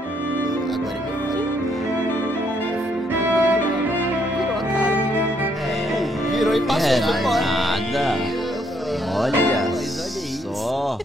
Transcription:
<<
  \new Staff \with { instrumentName = "Violin" } { \time 6/8 \key f \major \tempo 4. = 78 d''4 c''8 e''8 d''4 | c''8 e''8 d''8 e''8 f''8 r8 | e''4 d''8 f''8 e''4 | g''4 e''8 g''8 f''8 e''8 |
d''4 c''8 e''4. | f''4. r4. | f''8 r2 r8 | }
  \new Staff \with { instrumentName = "Cello" } { \time 6/8 \key f \major d'4 c'8 e'8 d'4 | c'8 e'8 d'8 e'8 f'8 r8 | e'4 d'8 f'8 e'4 | g'4 e'8 g'8 f'8 e'8 |
d'4 c'8 e'4. | f'4. r4. | f'8 r2 r8 | }
  \new Staff \with { instrumentName = "Grand piano" } { \time 6/8 \key f \major f,16 c16 c'16 f'16 a'16 c''16 c,16 g,16 c'16 g'16 bes'16 c''16 | f,16 c16 c'16 f'16 a'16 c''16 f''16 a''16 f''16 c''16 f'16 c'16 | b,,16 b,16 d'16 f'16 g'16 d''16 c,16 g,16 c'16 e'16 g'16 c''16 | cis,16 cis16 a16 e'16 a'16 e'16 d,16 a,16 a16 f'16 a'16 f'16 |
bes,,16 f,16 bes16 f'16 g'16 bes'16 c,16 g,16 bes16 c'16 g'16 bes'16 | f,16 c16 a16 c'16 f'16 a'16 c''16 f''16 c''16 a'16 c'16 a16 | <f, f a c' f' c''>8 r2 r8 | }
  \new Staff \with { instrumentName = "Viola" } { \time 6/8 \key f \major f4. g4. | a4. a4. | g4. c'4. | a4. g4. |
f4. c'8 a8 g8 | a2~ a16 r8. | a8 r2 r8 | }
>>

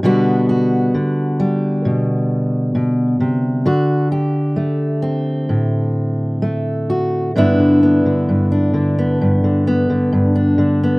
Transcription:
\new Staff \with { instrumentName = "Steel-string acoustic guitar" } { \clef bass \time 4/4 \key g \major \tempo 4 = 66 << { <d g b fis'>8 fis'4 g2~ g8 | fis'8 g'4 c'2 fis'8 | <d b d' e'>8 b8. d'8 b8. b8. d'8 b16 | } \\ { b,4 d4 b,4 b,8 c8 | d4 a4 a,4 a4 | g,16 d8 d16 g,8 d8 g,16 d8 d16 g,8 d8 | } >> }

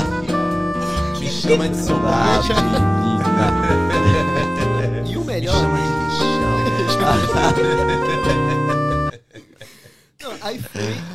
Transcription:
<<
  \new Staff \with { instrumentName = "Melodica" } { \time 4/4 \key g \minor \tempo 4 = 132 b'8 d''2 r4. | f'4. g'4. a'4 | bes'8 c''2 r4. | bes'4. c''4. d''4 |
ais'4. c''4. d''4 | }
  \new Staff \with { instrumentName = "Nylon-string guitar" } { \time 4/4 \key g \minor << { <f b ees'>8 <f b ees'>4 <f b>4. <f b ees'>4 | <f bes ees'>4 r8 <f bes ees'>4. <f bes ees'>4 | <c' ees' aes'>8 <c' ees' aes'>4. <aes d' g'>4. r8 | <bes d' g'>4. <bes d' g'>4. <bes d' g'>8 r8 |
<c' fis' ais'>8 <c' fis' ais'>4. <c' fis' ais'>2 | } \\ { g,2 r2 | c2 g,2 | f2 bes,2 | ees2 bes,2 |
d2 d2 | } >> }
  \new Staff \with { instrumentName = "Upright bass" } { \clef bass \time 4/4 \key g \minor g,,4 g,,4 d,4. g,,8 | c,4 c,4 g,4. c,8 | f,4 f,4 bes,,4. bes,,8 | ees,4 ees,4 bes,,4. ees,8 |
d,4 d,4 ais,,4. d,8 | }
  \new DrumStaff \with { instrumentName = "Drums" } \drummode { \time 4/4 <hh bd>8 <hh ss>8 hh8 <hh bd>8 <hh bd ss>8 hh8 hh8 <hh bd>8 | <hh bd ss>8 hh8 hh8 <hh bd ss>8 <hh bd>8 hh8 <hh ss>8 <hh bd>8 | <hh bd>8 <hh ss>8 hh8 <hh bd>8 <hh bd ss>8 hh8 hh8 <hh bd>8 | <hh bd ss>8 hh8 hh8 <hh bd ss>8 <hh bd>8 hh8 <hh ss>8 <hh bd>8 |
<hh bd>8 <hh ss>8 hh8 <hh bd>8 <hh bd ss>8 hh8 hh8 <hh bd>8 | }
>>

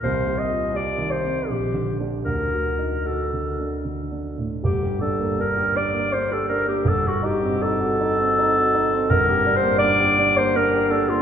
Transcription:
<<
  \new Staff \with { instrumentName = "Clarinet" } { \time 3/4 \key g \minor \tempo 4 = 81 c''8 ees''8 d''8 c''8 g'8. r16 | bes'4 a'4 r4 | g'8 a'8 bes'8 d''8 c''16 a'16 bes'16 g'16 | a'16 fis'16 g'8 a'2 |
\tuplet 3/2 { bes'4 c''8 } d''8. c''16 bes'8 a'16 f'16 | }
  \new Staff \with { instrumentName = "Grand piano" } { \time 3/4 \key g \minor \tuplet 3/2 { c,8 g'8 f'8 g'8 ees8 c'8 bes,,8 d8 <d' g'>8 } | \tuplet 3/2 { d,8 fis'8 ees'8 fis'8 d8 d'8 d8 d'8 a,8 } | g,,16 g'16 d'16 bes16 d'16 g'16 d'16 bes16 d'16 g'16 d'16 bes16 | g,,16 fis'16 dis'16 c'16 dis'16 fis'16 dis'16 c'16 dis'16 fis'16 dis'16 c'16 |
g,,16 g'16 d'16 bes16 d'16 g'16 d'16 bes16 d'16 g'16 d'16 bes16 | }
>>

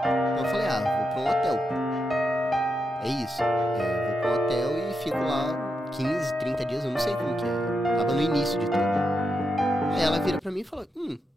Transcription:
<<
  \new Staff \with { instrumentName = "Grand piano" } { \time 4/4 \key c \dorian \tempo 4 = 70 << { f''8 ees''8 g''8 f''4 ees''8 g''4 | f''8 ees''8 d''4 c''4 ees''4 | d''4 f''4 f''4 g''4 | } \\ { <bes' d''>4. a'4. ees''4 | <a' d''>4 <f' a'>4 <ees' g'>2 | f'2 b'2 | } >> }
  \new Staff \with { instrumentName = "Grand piano" } { \clef bass \time 4/4 \key c \dorian c2 c2 | bes,2 c2 | bes,16 f16 bes16 f16 bes16 f16 d'16 f16 g,16 d16 b16 d16 b16 d16 d'16 d16 | }
>>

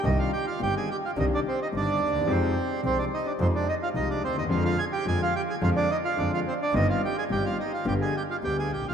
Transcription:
<<
  \new Staff \with { instrumentName = "Bandoneon" } { \time 4/4 \key c \minor \tempo 4 = 108 <ees' ees''>16 <f' f''>16 <g' g''>16 <f' f''>16 <g' g''>16 <aes' aes''>16 <g' g''>16 <f' f''>16 <ees' ees''>16 <d' d''>16 <c' c''>16 <ees' ees''>16 <d' d''>4 | <c' c''>4 <c' c''>16 <d' d''>16 <ees' ees''>16 <d' d''>16 <c' c''>16 <d' d''>16 <ees' ees''>16 <f' f''>16 <ees' ees''>16 <d' d''>16 <c' c''>16 <ees' ees''>16 | <f' f''>16 <f' f''>16 <aes' aes''>16 <g' g''>16 <aes' aes''>16 <f' f''>16 <g' g''>16 <aes' aes''>16 <f' f''>16 <d' d''>16 <ees' ees''>16 <f' f''>16 <d' d''>16 <f' f''>16 <c' c''>16 <d' d''>16 | <ees' ees''>16 <f' f''>16 <g' g''>16 <aes' aes''>16 <g' g''>16 <f' f''>16 <ees' ees''>16 <f' f''>16 <g' g''>16 <aes' aes''>16 <g' g''>16 <f' f''>16 <g' g''>16 <aes' aes''>16 <g' g''>16 <f' f''>16 | }
  \new Staff \with { instrumentName = "Grand piano" } { \clef bass \time 4/4 \key c \minor <c, c ees g d'>8 r8 <g,, g, c ees g d'>8 r8 <c, c ees g d'>8 r8 <g,, g, c ees g d'>8 r32 d,32 ees,32 e,32 | <f, c f aes ees'>8 r8 <c, c f aes ees'>8 r8 <f, c f aes ees'>8 r8 <c, c f aes ees'>8 r32 d,32 ees,32 e,32 | <f, d f aes f'>8 r8 <f, d f aes f'>8 r8 <f, d f aes f'>8 r8 <f, d f aes f'>8 r8 | <g,, g, ees g c' g'>8 r8 <g,, g, ees g c' g'>8 r8 <g,, g, d g b g'>8 r8 <d, d g b g'>8 r32 a,,32 bes,,32 r32 | }
  \new Staff \with { instrumentName = "Double bass" } { \clef bass \time 4/4 \key c \minor c,8 r8 g,,8 r8 c,8 r8 g,,8 ees,8 | f,8 r8 c,8 r8 f,8 r8 c,8 ees,8 | f,8 r8 f,8 r8 f,8 r8 f,8 r8 | g,,8 r8 g,,8 r8 g,,8 r8 d,8 bes,,8 | }
>>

